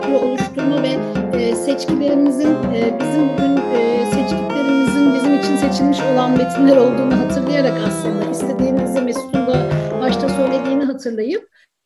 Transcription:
Already playing: bassoon F2, upright piano F4 F5
0.01 trombone G#3, tenor saxophone G#4, high bongo, high conga, high timbale
0.22 upright piano C4 C5, high bongo, high conga
0.38 trombone G3, tenor saxophone G4, high bongo, high conga, high timbale, low timbale
0.58 bassoon C3, trombone D#3, upright piano F3 F4, tenor saxophone D#4, high bongo, high conga, high timbale
0.77 high bongo, high conga, high timbale
0.96 upright piano G#3 G#4, high conga
1.15 bassoon F2, high bongo, low bongo, high conga, high timbale, low timbale
1.33 upright piano F3 F4, high bongo, high conga, high timbale
1.52 upright piano F3 F4, high bongo, high conga
1.70 high bongo, high conga, high timbale
1.88 upright piano G#3 G#4, high bongo, high conga, high timbale
2.07 bassoon C3, upright piano F3 F4, high bongo, high conga, high timbale
2.26 high bongo, high conga
2.44 trombone C3, bassoon C3, upright piano G#3 G#4, tenor saxophone C4, high conga, low timbale
2.63 bassoon C#3, high bongo, low bongo, high conga, low timbale
2.81 upright piano F4 F5, high bongo, low timbale
3.00 trombone D#3, tenor saxophone D#4, high bongo, high conga, high timbale
3.19 upright piano C4 C5, high bongo, high conga
3.38 trombone F3, tenor saxophone F4, high bongo, high conga, high timbale, low timbale
3.55 bassoon G#2, upright piano F3 F4, trombone G#3, tenor saxophone G#4, high bongo, high conga, high timbale
3.75 high bongo, high conga, high timbale
3.93 upright piano G#3 G#4, high conga
4.11 bassoon C3, high bongo, low bongo, high conga, high timbale, low timbale
4.31 upright piano E3 E4, high bongo, high conga, high timbale
4.49 upright piano E3 E4, trombone A#3, tenor saxophone A#4, high bongo, high conga
4.69 high bongo, high conga, high timbale
4.86 upright piano G3 G4, high bongo, high conga, high timbale, low timbale
5.05 upright piano E3 E4, bassoon E3, high bongo, high conga
5.24 trombone G3, tenor saxophone G4, high bongo, high conga, high timbale
5.43 bassoon D#3, upright piano G3 G4, high conga, high timbale
5.62 bassoon F3, high bongo, low bongo, high conga, high timbale, low timbale
5.80 upright piano F4 F5, high bongo, high conga
5.99 trombone D#3, tenor saxophone D#4, high bongo, high conga, high timbale
6.17 upright piano C4 C5, high bongo, high conga
6.35 trombone F3, tenor saxophone F4, high bongo, high conga, high timbale, low timbale
6.55 bassoon A#2, upright piano F3 F4, high bongo, high conga, high timbale
6.72 trombone C#3, tenor saxophone C#4, high bongo, high conga, high timbale
6.92 upright piano G#3 G#4, high conga
7.10 bassoon C3, trombone D#3, tenor saxophone D#4, high bongo, low bongo, high conga, high timbale, low timbale
7.29 trombone E3, upright piano E3 E4, tenor saxophone E4, high bongo, high conga, high timbale
7.47 upright piano E3 E4, high bongo, high conga
7.66 high bongo, high conga, high timbale
7.85 upright piano G3 G4, high bongo, high conga, high timbale, low timbale
8.03 bassoon G2, upright piano E3 E4, high bongo, high conga, high timbale
8.22 high bongo, high conga, high timbale
8.40 bassoon G2, upright piano G3 G4, high bongo, high conga, low timbale
8.59 bassoon F2, high conga, low timbale
8.77 upright piano F4 F5, low bongo, high conga, low timbale
8.96 high bongo, high conga, high timbale
9.15 upright piano C4 C5 C6, high bongo, high conga
9.34 tenor saxophone A#3, high bongo, high conga, high timbale, low timbale
9.52 bassoon C3, upright piano F3 F4 F5, tenor saxophone G3, high bongo, high conga, low conga, high timbale
9.71 tenor saxophone G#3, high bongo, high conga, low conga, high timbale
9.90 upright piano G#3 G#4 G#5, tenor saxophone A3, high conga
10.08 bassoon A#2, tenor saxophone A#3, high bongo, low bongo, high conga, high timbale, low timbale
10.27 upright piano F3 F4 F5, tenor saxophone C#4, high bongo, high conga, high timbale
10.46 upright piano F3 F4 F5, high bongo, high conga
10.65 high bongo, high conga, high timbale

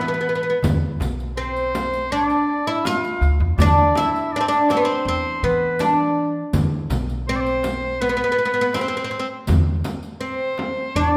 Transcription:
Already playing: upright bass E3, oboe B4
0.01 oud B3
0.08 oud B3
0.14 oud B3
0.21 oud B3
0.26 oud B3, darbuka ka
0.35 oud B3
0.43 oud B3
0.50 oud B3
0.63 upright bass E2, riq, darbuka dum, frame drum
1.00 upright bass B1, riq, darbuka tek, frame drum
1.19 riq, darbuka ka
1.37 oud C4, oboe C5, darbuka ka
1.56 riq, darbuka ka
1.75 riq, darbuka tek, frame drum
1.94 riq
2.12 oud D4, oboe D5, riq, darbuka ka
2.30 riq, darbuka ka
2.67 oud E4, oboe E5
2.85 oud F4, oboe F5, riq, darbuka tek, frame drum
3.04 riq, darbuka ka
3.21 upright bass D2, riq, darbuka tek
3.40 upright bass E2, darbuka ka
3.58 upright bass E2, oud D4, oboe D5, riq, frame drum, darbuka dum
3.96 oud E4, oboe E5, riq, frame drum
4.15 riq, darbuka ka
4.32 oud D4, oboe D5, darbuka ka
4.41 oud C4
4.48 oud D4, oboe D5, darbuka ka
4.52 riq
4.69 oud C4, oboe C5, riq, darbuka tek, frame drum
4.77 oud B3
4.85 oud C4
5.05 upright bass E2, oud C4, oboe C5
5.25 darbuka ka
5.43 upright bass E3, oud B3, oboe B4
5.79 oud D4, oboe D5, riq, darbuka tek, frame drum
6.53 upright bass E2, riq, darbuka dum, frame drum
6.90 upright bass B1, riq, darbuka tek, frame drum
7.09 riq, darbuka ka
7.27 oud C4, oboe C5, darbuka ka
7.36 oboe D5
7.41 oboe C5
7.46 riq
7.63 riq, darbuka tek, frame drum
8.01 oud B3, oboe B4
8.09 oud B3
8.17 oud B3, darbuka ka
8.24 oud B3
8.32 oud B3
8.39 oud B3
8.45 oud B3
8.54 oud B3
8.61 oud B3
8.73 oud C4, oboe C5, riq, darbuka tek, frame drum
8.81 oud C4
8.88 oud C4
8.97 oud C4
9.04 oud C4
9.11 oud C4
9.19 oud C4
9.47 upright bass E2, riq, darbuka dum, frame drum
9.84 riq, darbuka tek, frame drum
10.03 riq, darbuka ka
10.21 oud C4, oboe C5, darbuka ka
10.39 darbuka ka
10.58 darbuka tek, frame drum
10.96 upright bass E2, oud D4, oboe D5

